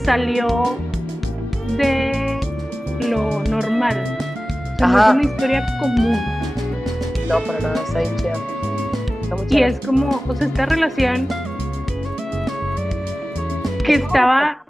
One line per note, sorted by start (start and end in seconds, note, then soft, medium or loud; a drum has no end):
0.00 1.27 A#4 medium
0.05 0.27 E2 medium
0.05 1.22 D3 medium
0.05 1.22 G3 medium
0.05 0.42 A#3 medium
0.05 2.40 A#3 medium
0.05 0.42 D4 medium
0.05 1.22 E4 medium
0.05 0.42 F#4 medium
0.05 0.42 G4 medium
0.05 kick loud
0.05 closed hi-hat medium
0.21 muted clean electric guitar stroke soft
0.35 0.44 A3 medium
0.35 closed hi-hat medium
0.49 0.60 E2 medium
0.49 1.22 A#3 medium
0.49 0.59 A#3 medium
0.49 1.23 D4 medium
0.49 1.24 F#4 medium
0.49 1.24 G4 medium
0.49 kick medium
0.49 closed hi-hat soft
0.64 0.73 D4 medium
0.64 snare loud
0.64 closed hi-hat medium
0.79 0.90 E2 medium
0.79 muted clean electric guitar stroke soft
0.93 1.16 E3 medium
0.93 kick medium
0.93 closed hi-hat medium
1.09 1.17 E4 medium
1.09 snare soft
1.09 closed hi-hat medium
1.23 1.46 A1 medium
1.23 2.41 C#3 medium
1.23 2.40 G3 medium
1.23 1.48 A#3 medium
1.23 1.48 C#4 medium
1.23 1.48 E4 medium
1.23 2.41 G4 medium
1.23 1.48 G4 loud
1.23 kick medium
1.23 closed hi-hat medium
1.38 1.47 E4 medium
1.53 1.76 G1 loud
1.53 2.27 A#3 medium
1.53 2.27 C#4 medium
1.53 2.27 E4 medium
1.53 2.27 G4 medium
1.53 2.15 A#4 medium
1.53 muted clean electric guitar stroke soft
1.53 kick medium
1.53 closed hi-hat medium
1.68 1.77 C#4 medium
1.68 snare soft
1.68 closed hi-hat soft
1.82 2.05 E1 medium
1.82 muted clean electric guitar stroke soft
1.82 snare loud
1.82 closed hi-hat medium
1.98 2.06 A3 medium
2.12 2.35 A1 medium
2.12 2.22 A3 medium
2.12 2.45 C#5 medium
2.12 closed hi-hat medium
2.28 closed hi-hat soft
2.42 2.65 D2 loud
2.42 5.94 D3 medium
2.42 4.77 F3 medium
2.42 2.79 C4 medium
2.42 4.76 C4 medium
2.42 4.77 D4 medium
2.42 2.79 E4 medium
2.42 2.79 F4 medium
2.42 2.79 A4 medium
2.42 3.02 D5 loud
2.42 kick loud
2.42 closed hi-hat medium
2.57 muted clean electric guitar stroke soft
2.57 snare soft
2.72 2.80 A3 medium
2.72 closed hi-hat medium
2.86 2.98 D2 medium
2.86 2.95 B3 medium
2.86 3.72 C4 medium
2.86 3.72 E4 medium
2.86 3.72 F4 medium
2.86 2.93 G4 medium
2.86 closed hi-hat soft
2.94 3.76 A4 medium
3.01 3.09 C4 medium
3.01 3.57 D5 loud
3.01 snare loud
3.01 closed hi-hat medium
3.16 3.27 D2 loud
3.16 muted clean electric guitar stroke soft
3.16 closed hi-hat soft
3.30 3.65 D3 medium
3.30 closed hi-hat medium
3.45 3.54 D4 medium
3.45 kick medium
3.45 snare soft
3.45 closed hi-hat medium
3.61 4.17 E5 loud
3.61 closed hi-hat medium
3.75 3.84 D4 medium
3.89 4.13 C3 medium
3.89 4.63 C4 medium
3.89 4.63 E4 medium
3.89 4.63 F4 medium
3.89 4.63 A4 medium
3.89 muted clean electric guitar stroke soft
3.89 closed hi-hat medium
4.04 4.13 C4 medium
4.04 closed hi-hat medium
4.19 4.31 D3 medium
4.19 4.34 E5 loud
4.19 muted clean electric guitar stroke soft
4.19 snare loud
4.19 closed hi-hat loud
4.35 4.43 A3 medium
4.35 4.82 F5 medium
4.35 closed hi-hat soft
4.50 4.61 D2 medium
4.50 4.58 A3 medium
4.50 kick medium
4.50 closed hi-hat medium
4.63 4.75 C2 medium
4.63 closed hi-hat medium
4.78 5.02 B1 loud
4.78 5.95 A3 medium
4.78 5.95 B3 medium
4.78 5.15 B3 medium
4.78 5.15 D4 medium
4.78 5.95 F#4 medium
4.78 5.15 F#4 medium
4.78 5.15 A4 medium
4.78 5.40 D5 loud
4.78 kick loud
4.78 closed hi-hat medium
4.94 muted clean electric guitar stroke soft
4.94 snare soft
4.94 closed hi-hat soft
5.09 5.17 A3 medium
5.09 closed hi-hat medium
5.21 5.34 B1 medium
5.21 5.32 B3 medium
5.21 5.96 C#4 medium
5.21 5.95 D4 medium
5.21 5.95 F#4 medium
5.21 5.97 A4 medium
5.21 kick medium
5.21 closed hi-hat soft
5.38 5.46 C#4 medium
5.38 5.97 F#5 loud
5.38 snare loud
5.38 closed hi-hat medium
5.52 5.64 B1 loud
5.52 muted clean electric guitar stroke soft
5.52 closed hi-hat soft
5.68 5.90 B2 loud
5.68 kick medium
5.68 closed hi-hat medium
5.82 5.90 D4 medium
5.82 closed hi-hat medium
5.96 6.20 E2 medium
5.96 7.14 E3 medium
5.96 7.14 G#3 medium
5.96 6.21 B3 medium
5.96 6.21 D4 medium
5.96 7.14 D4 medium
5.96 6.21 F#4 medium
5.96 7.14 F#4 medium
5.96 6.21 G#4 medium
5.96 6.53 G#5 loud
5.96 kick medium
5.96 snare soft
6.12 6.20 F#4 medium
6.12 snare medium
6.26 6.49 D2 medium
6.26 6.99 B3 medium
6.26 6.99 D4 medium
6.26 7.00 F#4 medium
6.26 7.00 G#4 medium
6.26 muted clean electric guitar stroke soft
6.41 6.50 E4 medium
6.41 snare medium
6.55 6.78 B1 medium
6.55 6.75 G#4 medium
6.55 muted clean electric guitar stroke soft
6.55 snare medium
6.71 6.79 C#4 medium
6.71 7.16 B4 medium
6.85 7.08 E1 medium
6.85 6.94 B3 medium
6.85 snare loud
7.01 snare medium
7.14 7.38 A1 loud
7.14 9.49 C#3 medium
7.14 9.49 E3 medium
7.14 9.49 A3 medium
7.14 7.51 B3 medium
7.14 7.52 C#4 medium
7.14 9.49 E4 medium
7.14 7.52 E4 medium
7.14 7.52 G#4 medium
7.14 7.24 B4 medium
7.14 kick loud
7.14 crash medium
7.30 7.73 A4 loud
7.30 muted clean electric guitar stroke soft
7.30 closed hi-hat soft
7.45 7.54 A3 medium
7.45 closed hi-hat medium
7.58 7.71 A1 medium
7.58 8.44 C#3 medium
7.58 8.44 B3 medium
7.58 7.68 B3 medium
7.58 8.45 E4 medium
7.58 8.45 G#4 medium
7.58 closed hi-hat soft
7.75 7.83 C#4 medium
7.75 7.93 C#5 loud
7.75 snare loud
7.89 8.00 A1 medium
7.89 8.37 D5 loud
7.89 muted clean electric guitar stroke soft
8.04 8.38 A2 loud
8.04 closed hi-hat medium
8.19 8.27 E4 medium
8.19 kick medium
8.19 closed hi-hat medium
8.34 8.96 C#5 loud
8.34 closed hi-hat medium
8.48 8.57 E4 medium
8.48 closed hi-hat soft
8.62 8.85 G#2 medium
8.62 9.36 B3 medium
8.62 9.36 C#4 medium
8.62 9.36 E4 medium
8.62 9.37 G#4 medium
8.62 muted clean electric guitar stroke soft
8.62 closed hi-hat medium
8.78 8.87 C#4 medium
8.78 snare soft
8.78 closed hi-hat medium
8.92 9.04 A2 loud
8.92 9.11 B4 medium
8.92 muted clean electric guitar stroke soft
8.92 snare loud
9.08 9.16 A3 medium
9.08 9.26 A4 medium
9.08 kick medium
9.22 9.33 A1 medium
9.22 9.32 A3 medium
9.22 9.83 G#4 medium
9.22 closed hi-hat medium
9.36 9.48 G#1 medium
9.36 closed hi-hat medium
9.51 9.75 C#2 loud
9.51 14.18 C#3 medium
9.51 11.86 G#3 medium
9.51 9.88 B3 medium
9.51 11.86 B3 medium
9.51 9.88 C#4 medium
9.51 9.88 F4 medium
9.51 11.86 F4 medium
9.51 9.88 G#4 medium
9.51 kick loud
9.51 closed hi-hat medium
9.68 muted clean electric guitar stroke soft
9.68 snare soft
9.82 9.91 G#3 medium
9.82 closed hi-hat medium
9.95 10.07 C#2 medium
9.95 10.81 B3 medium
9.95 10.05 B3 medium
9.95 10.81 C#4 medium
9.95 10.82 F4 medium
9.95 10.82 G#4 loud
9.95 closed hi-hat soft
10.11 10.20 C#4 medium
10.11 snare medium
10.25 10.37 C#2 loud
10.25 muted clean electric guitar stroke soft
10.40 10.74 C#3 loud
10.40 closed hi-hat medium
10.55 10.64 F4 medium
10.55 kick medium
10.55 closed hi-hat medium
10.70 kick medium
10.70 closed hi-hat medium
10.85 10.94 F4 medium
10.99 11.29 F#2 medium
10.99 11.72 B3 medium
10.99 11.73 C#4 medium
10.99 11.73 F4 medium
10.99 11.73 G#4 medium
10.99 muted clean electric guitar stroke soft
10.99 kick loud
10.99 closed hi-hat medium
11.15 11.23 C#4 medium
11.15 snare soft
11.15 closed hi-hat medium
11.29 11.52 F2 medium
11.29 11.48 F5 loud
11.29 muted clean electric guitar stroke soft
11.29 snare loud
11.44 11.53 G#3 medium
11.44 11.89 C#5 loud
11.44 closed hi-hat soft
11.59 11.82 C#2 medium
11.59 11.68 G#3 medium
11.59 closed hi-hat medium
11.73 closed hi-hat medium
11.87 12.11 F#1 loud
11.87 14.18 F#3 medium
11.87 12.24 A3 medium
11.87 14.18 A3 medium
11.87 12.24 C#4 medium
11.87 12.24 E4 medium
11.87 14.18 E4 medium
11.87 12.25 G#4 medium
11.87 12.07 B4 medium
11.87 kick loud
11.87 closed hi-hat medium
12.03 12.20 C#5 loud
12.03 muted clean electric guitar stroke soft
12.03 snare soft
12.03 closed hi-hat soft
12.18 12.26 A3 medium
12.18 12.50 E5 loud
12.18 closed hi-hat medium
12.31 12.44 F#1 medium
12.31 13.18 C#3 medium
12.31 12.38 G#3 medium
12.31 12.42 B3 medium
12.31 13.18 E4 medium
12.31 13.18 G#4 medium
12.31 closed hi-hat medium
12.37 13.21 A3 medium
12.47 12.56 C#4 medium
12.47 12.79 C#5 loud
12.47 snare loud
12.62 12.73 F#1 medium
12.62 muted clean electric guitar stroke soft
12.77 13.11 F#2 loud
12.77 13.40 D5 loud
12.77 closed hi-hat medium
12.91 13.00 E4 medium
12.91 kick medium
12.91 closed hi-hat medium
13.07 closed hi-hat medium
13.22 13.30 E4 medium
13.35 13.58 E2 loud
13.35 14.09 A3 medium
13.35 14.09 C#4 medium
13.35 14.09 E4 medium
13.35 14.10 G#4 medium
13.35 13.70 C#5 loud
13.35 muted clean electric guitar stroke soft
13.35 closed hi-hat medium
13.49 13.60 C#4 medium
13.49 closed hi-hat medium
13.65 13.77 F#2 loud
13.65 13.96 B4 loud
13.65 muted clean electric guitar stroke soft
13.65 snare loud
13.80 13.89 A3 medium
13.80 kick medium
13.94 14.07 F#1 medium
13.94 14.04 A3 medium
13.94 14.04 B4 medium
13.94 closed hi-hat medium
14.09 14.18 B1 medium
14.09 closed hi-hat medium
14.13 14.18 A4 medium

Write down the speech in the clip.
salió de lo normal. O sea, no es una historia común. No, para nada, está bien chida. Está muy Y chida. es como, o sea, esta relación que Es como- estaba,